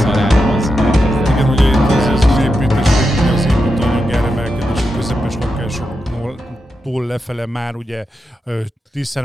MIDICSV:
0, 0, Header, 1, 4, 480
1, 0, Start_track
1, 0, Key_signature, -2, "minor"
1, 0, Tempo, 639659
1, 233, Time_signature, 4, 2, 24, 8
1, 6681, End_track
2, 0, Start_track
2, 0, Title_t, "Steel-string acoustic guitar"
2, 0, Program_c, 0, 25
2, 0, Note_on_c, 0, 50, 65
2, 0, Note_on_c, 0, 54, 75
2, 208, Note_off_c, 0, 50, 0
2, 209, Note_off_c, 0, 54, 0
2, 228, Note_on_c, 0, 50, 87
2, 229, Note_on_c, 0, 54, 85
2, 231, Note_on_c, 0, 57, 99
2, 456, Note_off_c, 0, 50, 0
2, 456, Note_off_c, 0, 54, 0
2, 457, Note_off_c, 0, 57, 0
2, 472, Note_on_c, 0, 50, 68
2, 474, Note_on_c, 0, 54, 77
2, 688, Note_off_c, 0, 50, 0
2, 689, Note_off_c, 0, 54, 0
2, 702, Note_on_c, 0, 50, 84
2, 704, Note_on_c, 0, 54, 86
2, 709, Note_on_c, 0, 57, 82
2, 932, Note_off_c, 0, 50, 0
2, 934, Note_off_c, 0, 54, 0
2, 936, Note_off_c, 0, 57, 0
2, 940, Note_on_c, 0, 50, 60
2, 946, Note_on_c, 0, 54, 81
2, 1162, Note_off_c, 0, 50, 0
2, 1165, Note_off_c, 0, 54, 0
2, 1183, Note_on_c, 0, 50, 67
2, 1185, Note_on_c, 0, 54, 77
2, 1403, Note_off_c, 0, 50, 0
2, 1404, Note_off_c, 0, 54, 0
2, 1420, Note_on_c, 0, 50, 83
2, 1423, Note_on_c, 0, 54, 97
2, 1428, Note_on_c, 0, 57, 99
2, 1651, Note_off_c, 0, 50, 0
2, 1652, Note_off_c, 0, 54, 0
2, 1655, Note_off_c, 0, 57, 0
2, 1665, Note_on_c, 0, 50, 67
2, 1669, Note_on_c, 0, 54, 82
2, 1884, Note_off_c, 0, 50, 0
2, 1886, Note_off_c, 0, 54, 0
2, 1902, Note_on_c, 0, 50, 66
2, 1905, Note_on_c, 0, 54, 77
2, 2122, Note_off_c, 0, 50, 0
2, 2124, Note_off_c, 0, 54, 0
2, 2142, Note_on_c, 0, 43, 71
2, 2389, Note_on_c, 0, 53, 66
2, 2630, Note_on_c, 0, 58, 67
2, 2863, Note_on_c, 0, 62, 69
2, 3104, Note_off_c, 0, 53, 0
2, 3107, Note_on_c, 0, 53, 67
2, 3338, Note_off_c, 0, 62, 0
2, 3346, Note_off_c, 0, 43, 0
2, 3347, Note_on_c, 0, 62, 72
2, 3576, Note_off_c, 0, 58, 0
2, 3585, Note_on_c, 0, 58, 68
2, 3818, Note_off_c, 0, 53, 0
2, 3821, Note_on_c, 0, 53, 60
2, 4067, Note_off_c, 0, 58, 0
2, 4068, Note_off_c, 0, 62, 0
2, 4071, Note_on_c, 0, 41, 69
2, 4310, Note_off_c, 0, 53, 0
2, 4313, Note_on_c, 0, 53, 63
2, 4551, Note_on_c, 0, 57, 58
2, 4789, Note_on_c, 0, 60, 67
2, 5016, Note_off_c, 0, 53, 0
2, 5025, Note_on_c, 0, 53, 69
2, 5263, Note_off_c, 0, 60, 0
2, 5271, Note_off_c, 0, 41, 0
2, 5272, Note_on_c, 0, 60, 62
2, 5503, Note_off_c, 0, 57, 0
2, 5512, Note_on_c, 0, 57, 59
2, 5743, Note_off_c, 0, 53, 0
2, 5752, Note_on_c, 0, 53, 63
2, 5992, Note_off_c, 0, 53, 0
2, 5992, Note_off_c, 0, 57, 0
2, 5992, Note_off_c, 0, 60, 0
2, 6681, End_track
3, 0, Start_track
3, 0, Title_t, "Picked electric bass"
3, 0, Program_c, 1, 34
3, 0, Note_on_c, 1, 38, 84
3, 169, Note_off_c, 1, 38, 0
3, 228, Note_on_c, 1, 38, 87
3, 409, Note_off_c, 1, 38, 0
3, 470, Note_on_c, 1, 38, 85
3, 650, Note_off_c, 1, 38, 0
3, 705, Note_on_c, 1, 38, 85
3, 887, Note_off_c, 1, 38, 0
3, 955, Note_on_c, 1, 48, 84
3, 1133, Note_off_c, 1, 48, 0
3, 1185, Note_on_c, 1, 38, 87
3, 1367, Note_off_c, 1, 38, 0
3, 1430, Note_on_c, 1, 38, 76
3, 1610, Note_off_c, 1, 38, 0
3, 1670, Note_on_c, 1, 33, 79
3, 2030, Note_off_c, 1, 33, 0
3, 2145, Note_on_c, 1, 31, 85
3, 2376, Note_off_c, 1, 31, 0
3, 2387, Note_on_c, 1, 31, 84
3, 2616, Note_off_c, 1, 31, 0
3, 2624, Note_on_c, 1, 31, 84
3, 2855, Note_off_c, 1, 31, 0
3, 2861, Note_on_c, 1, 31, 74
3, 3093, Note_off_c, 1, 31, 0
3, 3110, Note_on_c, 1, 31, 90
3, 3338, Note_off_c, 1, 31, 0
3, 3345, Note_on_c, 1, 31, 75
3, 3575, Note_off_c, 1, 31, 0
3, 3586, Note_on_c, 1, 31, 82
3, 3812, Note_off_c, 1, 31, 0
3, 3817, Note_on_c, 1, 28, 76
3, 4051, Note_off_c, 1, 28, 0
3, 4070, Note_on_c, 1, 29, 86
3, 4298, Note_off_c, 1, 29, 0
3, 4306, Note_on_c, 1, 29, 84
3, 4536, Note_off_c, 1, 29, 0
3, 4549, Note_on_c, 1, 29, 82
3, 4778, Note_off_c, 1, 29, 0
3, 4789, Note_on_c, 1, 29, 79
3, 5018, Note_off_c, 1, 29, 0
3, 5030, Note_on_c, 1, 29, 77
3, 5258, Note_off_c, 1, 29, 0
3, 5272, Note_on_c, 1, 29, 80
3, 5500, Note_off_c, 1, 29, 0
3, 5511, Note_on_c, 1, 29, 80
3, 5739, Note_off_c, 1, 29, 0
3, 5744, Note_on_c, 1, 33, 74
3, 5976, Note_off_c, 1, 33, 0
3, 6681, End_track
4, 0, Start_track
4, 0, Title_t, "Drums"
4, 109, Note_on_c, 9, 47, 78
4, 184, Note_off_c, 9, 47, 0
4, 230, Note_on_c, 9, 36, 113
4, 232, Note_on_c, 9, 43, 90
4, 305, Note_off_c, 9, 36, 0
4, 307, Note_off_c, 9, 43, 0
4, 585, Note_on_c, 9, 43, 85
4, 660, Note_off_c, 9, 43, 0
4, 708, Note_on_c, 9, 36, 106
4, 783, Note_off_c, 9, 36, 0
4, 944, Note_on_c, 9, 43, 78
4, 1019, Note_off_c, 9, 43, 0
4, 1188, Note_on_c, 9, 36, 110
4, 1263, Note_off_c, 9, 36, 0
4, 1307, Note_on_c, 9, 43, 83
4, 1382, Note_off_c, 9, 43, 0
4, 1667, Note_on_c, 9, 36, 116
4, 1669, Note_on_c, 9, 43, 89
4, 1742, Note_off_c, 9, 36, 0
4, 1744, Note_off_c, 9, 43, 0
4, 2028, Note_on_c, 9, 47, 78
4, 2103, Note_off_c, 9, 47, 0
4, 2144, Note_on_c, 9, 43, 87
4, 2144, Note_on_c, 9, 49, 98
4, 2147, Note_on_c, 9, 36, 104
4, 2219, Note_off_c, 9, 43, 0
4, 2219, Note_off_c, 9, 49, 0
4, 2222, Note_off_c, 9, 36, 0
4, 2384, Note_on_c, 9, 43, 69
4, 2459, Note_off_c, 9, 43, 0
4, 2625, Note_on_c, 9, 43, 77
4, 2627, Note_on_c, 9, 36, 104
4, 2701, Note_off_c, 9, 43, 0
4, 2702, Note_off_c, 9, 36, 0
4, 2869, Note_on_c, 9, 43, 78
4, 2944, Note_off_c, 9, 43, 0
4, 3103, Note_on_c, 9, 43, 80
4, 3107, Note_on_c, 9, 36, 96
4, 3178, Note_off_c, 9, 43, 0
4, 3182, Note_off_c, 9, 36, 0
4, 3464, Note_on_c, 9, 43, 77
4, 3539, Note_off_c, 9, 43, 0
4, 3580, Note_on_c, 9, 47, 78
4, 3585, Note_on_c, 9, 38, 76
4, 3587, Note_on_c, 9, 36, 108
4, 3655, Note_off_c, 9, 47, 0
4, 3660, Note_off_c, 9, 38, 0
4, 3662, Note_off_c, 9, 36, 0
4, 3708, Note_on_c, 9, 43, 70
4, 3783, Note_off_c, 9, 43, 0
4, 3825, Note_on_c, 9, 43, 85
4, 3900, Note_off_c, 9, 43, 0
4, 4064, Note_on_c, 9, 43, 80
4, 4068, Note_on_c, 9, 36, 104
4, 4139, Note_off_c, 9, 43, 0
4, 4143, Note_off_c, 9, 36, 0
4, 4307, Note_on_c, 9, 43, 69
4, 4382, Note_off_c, 9, 43, 0
4, 4549, Note_on_c, 9, 36, 98
4, 4549, Note_on_c, 9, 43, 84
4, 4624, Note_off_c, 9, 36, 0
4, 4624, Note_off_c, 9, 43, 0
4, 4795, Note_on_c, 9, 43, 83
4, 4870, Note_off_c, 9, 43, 0
4, 5026, Note_on_c, 9, 43, 74
4, 5030, Note_on_c, 9, 36, 100
4, 5101, Note_off_c, 9, 43, 0
4, 5105, Note_off_c, 9, 36, 0
4, 5388, Note_on_c, 9, 43, 81
4, 5463, Note_off_c, 9, 43, 0
4, 5510, Note_on_c, 9, 36, 103
4, 5510, Note_on_c, 9, 47, 75
4, 5515, Note_on_c, 9, 38, 72
4, 5585, Note_off_c, 9, 36, 0
4, 5585, Note_off_c, 9, 47, 0
4, 5590, Note_off_c, 9, 38, 0
4, 5631, Note_on_c, 9, 43, 66
4, 5706, Note_off_c, 9, 43, 0
4, 5748, Note_on_c, 9, 43, 74
4, 5823, Note_off_c, 9, 43, 0
4, 6681, End_track
0, 0, End_of_file